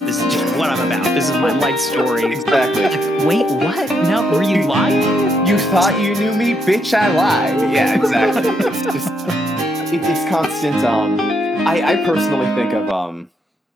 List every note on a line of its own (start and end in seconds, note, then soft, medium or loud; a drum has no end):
0.00 0.15 F3 soft
0.00 0.17 A#3 soft
0.00 0.18 C4 medium
0.00 1.28 D4 medium
0.00 0.17 F4 medium
0.07 shaker soft
0.17 0.72 F3 medium
0.17 0.74 A#3 medium
0.17 0.74 C4 medium
0.17 0.75 F4 medium
0.17 shaker soft
0.35 shaker soft
0.47 shaker medium
0.64 shaker soft
0.74 1.00 F3 medium
0.74 1.02 A#3 medium
0.74 1.03 C4 medium
0.74 1.04 F4 medium
0.74 shaker soft
0.92 shaker soft
1.02 1.48 F3 medium
1.02 1.48 A#3 medium
1.02 1.47 C4 medium
1.02 1.46 F4 medium
1.02 shaker medium
1.06 1.23 F4 medium
1.22 1.33 D#4 medium
1.22 shaker soft
1.32 1.59 D#4 medium
1.32 shaker soft
1.47 1.58 F3 soft
1.47 1.59 A#3 medium
1.47 1.60 C4 medium
1.47 1.59 F4 medium
1.47 shaker soft
1.59 1.86 D#3 medium
1.59 1.88 A#3 medium
1.59 1.89 D4 medium
1.59 1.89 G4 medium
1.59 2.47 A#4 medium
1.59 shaker medium
1.77 shaker soft
1.88 2.45 D#3 soft
1.88 2.45 A#3 medium
1.88 2.46 D4 medium
1.88 2.46 G4 soft
1.88 shaker medium
2.06 shaker soft
2.17 shaker medium
2.34 shaker soft
2.45 2.72 D#3 medium
2.45 2.73 A#3 medium
2.45 2.74 D4 medium
2.45 2.75 G4 medium
2.62 shaker soft
2.73 3.19 D#3 medium
2.73 3.19 A#3 medium
2.73 3.18 D4 medium
2.73 3.18 G4 medium
2.73 3.63 G4 medium
2.73 shaker medium
2.91 shaker soft
3.02 shaker soft
3.19 3.57 D#3 medium
3.19 3.59 A#3 medium
3.19 3.59 D4 medium
3.19 3.59 G4 medium
3.19 shaker soft
3.30 shaker medium
3.48 shaker soft
3.58 3.86 D#3 medium
3.58 3.88 A#3 medium
3.58 3.88 D4 medium
3.58 3.69 F4 medium
3.58 3.89 G4 medium
3.76 shaker soft
3.87 4.14 D#3 medium
3.87 4.16 G#3 medium
3.87 4.17 C4 medium
3.87 5.84 D#4 medium
3.87 4.17 F4 medium
3.87 shaker medium
4.04 shaker soft
4.16 4.74 D#3 medium
4.16 4.73 G#3 medium
4.16 4.74 C4 medium
4.16 4.74 F4 medium
4.16 shaker soft
4.34 shaker soft
4.44 shaker medium
4.62 shaker soft
4.73 4.99 F2 medium
4.73 5.00 C3 medium
4.73 5.01 D#3 medium
4.73 5.01 G#3 medium
4.73 5.01 C4 medium
4.73 5.02 F4 medium
4.90 shaker soft
5.01 5.47 F2 medium
5.01 5.47 C3 medium
5.01 5.46 D#3 medium
5.01 5.46 G#3 medium
5.01 5.45 C4 medium
5.01 5.45 F4 medium
5.01 shaker medium
5.18 shaker soft
5.29 shaker soft
5.46 5.87 F2 medium
5.46 5.87 C3 medium
5.46 5.84 D#3 medium
5.46 5.85 G#3 medium
5.46 5.86 C4 medium
5.46 5.86 F4 medium
5.46 shaker soft
5.58 shaker medium
5.75 shaker soft
5.86 6.13 D#3 medium
5.86 6.15 G#3 medium
5.86 6.15 C4 medium
5.86 6.16 F4 medium
6.03 shaker soft
6.14 6.41 D#3 medium
6.14 6.43 A#3 medium
6.14 6.43 C4 medium
6.14 6.44 G4 medium
6.14 shaker medium
6.32 shaker soft
6.42 6.99 D#3 medium
6.42 7.01 A#3 medium
6.42 7.01 C4 medium
6.42 7.01 G4 medium
6.42 shaker medium
6.61 shaker soft
6.72 shaker medium
6.90 shaker soft
7.00 7.27 C3 medium
7.00 7.28 D#3 medium
7.00 7.28 A#3 medium
7.00 7.29 C4 medium
7.00 7.29 G4 medium
7.18 shaker soft
7.28 7.74 C3 medium
7.28 7.75 D#3 medium
7.28 7.75 A#3 medium
7.28 7.74 C4 medium
7.28 7.73 G4 loud
7.28 shaker medium
7.47 shaker soft
7.58 shaker soft
7.75 8.16 C3 medium
7.75 8.13 D#3 medium
7.75 8.14 A#3 medium
7.75 8.15 C4 medium
7.75 8.15 G4 medium
7.75 shaker soft
7.87 shaker medium
8.05 shaker soft
8.14 8.42 D#3 medium
8.14 8.42 A#3 medium
8.14 8.42 C4 medium
8.14 8.44 G4 medium
8.32 shaker soft
8.42 8.69 F3 medium
8.42 8.70 C4 medium
8.42 8.72 D4 medium
8.42 8.73 F4 medium
8.42 shaker medium
8.61 shaker soft
8.70 9.28 F3 medium
8.70 9.28 C4 medium
8.70 9.29 D4 medium
8.70 9.29 F4 medium
8.70 shaker soft
8.90 shaker soft
9.01 shaker medium
9.18 shaker soft
9.28 9.57 A#2 medium
9.28 9.56 F3 medium
9.28 9.57 C4 medium
9.28 9.58 D4 medium
9.28 9.58 F4 loud
9.28 shaker soft
9.46 shaker soft
9.56 10.02 D#3 medium
9.56 10.03 A#3 medium
9.56 10.02 C#4 medium
9.56 10.01 G4 medium
9.56 shaker medium
9.75 shaker soft
9.86 shaker soft
10.02 10.40 D#3 medium
10.02 10.42 A#3 medium
10.02 10.42 C#4 medium
10.02 10.42 G4 medium
10.02 shaker soft
10.15 shaker medium
10.32 shaker soft
10.41 10.70 D#3 medium
10.41 10.71 A#3 medium
10.41 10.72 C#4 medium
10.41 10.72 G4 medium
10.41 11.14 G#4 medium
10.41 shaker soft
10.60 shaker soft
10.70 11.16 G#2 medium
10.70 11.17 D#3 medium
10.70 11.17 G#3 medium
10.70 11.17 C4 medium
10.70 11.16 D#4 medium
10.70 11.14 G#4 medium
11.16 11.54 G#3 soft
11.16 11.55 C4 soft
11.16 11.57 D#4 soft
11.16 11.30 G4 medium
11.16 11.56 G#4 soft
11.30 11.58 F4 medium
11.55 12.12 G#3 medium
11.55 12.13 C4 soft
11.55 12.15 D#4 medium
11.55 12.15 G#4 medium
11.59 11.87 D#4 medium
11.88 12.02 F4 medium
12.05 12.09 F4 medium
12.13 12.40 G#3 medium
12.13 12.41 C4 medium
12.13 12.42 D#4 medium
12.13 12.91 D#4 medium
12.13 12.43 G#4 medium
12.41 12.87 G#3 medium
12.41 12.88 C4 medium
12.41 12.87 D#4 medium
12.41 12.86 G#4 medium
12.87 12.91 G#4 soft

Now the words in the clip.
This is just what i'm about. This is my life story. Exactly. like wait what? No were you lying? you thought you knew me, bitch, I lied. Yeah, exactly. it's just it, it's constant um I I personally think of um